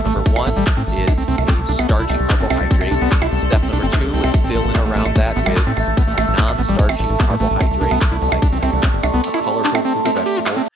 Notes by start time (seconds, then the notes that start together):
Already playing: A3 A4 E5 A5
0.05 A1 A3, open hi-hat
0.16 A1, closed hi-hat
0.26 A3, kick, closed hi-hat, ride
0.36 A1, closed hi-hat, percussion blips
0.46 A1 B3, open hi-hat
0.56 A1 G3, closed hi-hat
0.67 kick, clap, closed hi-hat, ride, percussion blips
0.77 A2 C4, closed hi-hat
0.87 A1, open hi-hat
0.97 A1, closed hi-hat
1.07 C4 D4, kick, closed hi-hat, ride, percussion blips
1.18 C2 C4, closed hi-hat
1.25 C2 C4 G4, open hi-hat
1.38 C2, closed hi-hat, percussion blips
1.48 C4 D5, kick, clap, closed hi-hat, ride
1.58 C2, closed hi-hat
1.69 C2 D4, open hi-hat
1.74 C6
1.79 C2 B3, percussion blips
1.89 kick, closed hi-hat, ride
1.99 C2 E4, closed hi-hat
2.10 C2, open hi-hat, percussion blips
2.20 C2, closed hi-hat
2.30 D4, kick, clap, closed hi-hat, ride
2.40 G1 C4, closed hi-hat
2.50 C2 C4, open hi-hat, percussion blips
2.61 C2, closed hi-hat
2.71 C4, kick, closed hi-hat, ride
2.81 C2, closed hi-hat, percussion blips
2.91 C2 D4, open hi-hat
3.01 C2 B3, closed hi-hat
3.12 kick, clap, closed hi-hat, ride
3.22 C2 E4, closed hi-hat, percussion blips
3.32 C2, open hi-hat
3.42 C2, closed hi-hat
3.52 D4, kick, closed hi-hat, ride, percussion blips
3.63 C2 C4, closed hi-hat
3.73 C2 D4, open hi-hat
3.83 G1 C4, closed hi-hat
3.93 D4, kick, clap, closed hi-hat, ride, percussion blips
4.03 C2, closed hi-hat
4.14 C2 C4, open hi-hat
4.24 C2 C4, closed hi-hat, percussion blips
4.34 A4, kick, closed hi-hat, ride, percussion blips
4.44 A1 C4, closed hi-hat
4.54 A1, open hi-hat
4.63 A1 E5, closed hi-hat
4.75 B3, kick, clap, closed hi-hat, ride, percussion blips
4.85 A1 A3, closed hi-hat
4.95 A1 A3, open hi-hat
5.05 A1, closed hi-hat, percussion blips
5.16 A3, kick, closed hi-hat, ride
5.26 A1, closed hi-hat
5.36 A1 B3, open hi-hat
5.46 A1 G3 A5, percussion blips
5.56 kick, clap, closed hi-hat, ride
5.67 A2 C4, closed hi-hat
5.77 A1, open hi-hat, percussion blips
5.87 A1, closed hi-hat
5.97 B3, kick, closed hi-hat, ride
6.07 A1 A3, closed hi-hat
6.18 A1 A3, open hi-hat, percussion blips
6.28 A1, closed hi-hat
6.38 A3, kick, clap, closed hi-hat, ride
6.48 A1, closed hi-hat, percussion blips
6.58 A1 B3, open hi-hat
6.69 A1 G3, closed hi-hat
6.79 kick, closed hi-hat, ride
6.89 A1 C4, closed hi-hat, percussion blips
6.99 A1, open hi-hat
7.09 A1, closed hi-hat
7.20 B3, kick, clap, closed hi-hat, ride, percussion blips
7.30 A2 A3, closed hi-hat
7.40 A1 A3, open hi-hat
7.50 A1, closed hi-hat
7.60 C4, kick, closed hi-hat, ride, percussion blips
7.71 C2, closed hi-hat
7.81 C2 D4, open hi-hat
7.85 D5
7.91 C2 B3, closed hi-hat, percussion blips
8.01 kick, clap, closed hi-hat, ride
8.06 G4
8.12 C2 E4, closed hi-hat
8.22 C2, open hi-hat
8.32 C2, closed hi-hat, percussion blips
8.40 D4 C6, kick, closed hi-hat, ride
8.52 C2 C4, closed hi-hat
8.63 C2 C4, open hi-hat, percussion blips
8.73 C2, closed hi-hat
8.83 C4, kick, clap, closed hi-hat, ride
8.93 G1, closed hi-hat
9.03 C2 D4, open hi-hat, percussion blips
9.14 C2 B3, closed hi-hat
9.24 closed hi-hat, ride
9.34 E4, closed hi-hat, percussion blips
9.44 open hi-hat
9.54 closed hi-hat
9.65 D4, clap, closed hi-hat, ride
9.75 C4, closed hi-hat, percussion blips
9.85 C4, open hi-hat
9.95 closed hi-hat
10.05 C4, closed hi-hat, ride, percussion blips
10.16 clap, closed hi-hat
10.26 G4, open hi-hat
10.36 E4, closed hi-hat
10.46 clap, closed hi-hat, ride, percussion blips
10.57 C4, closed hi-hat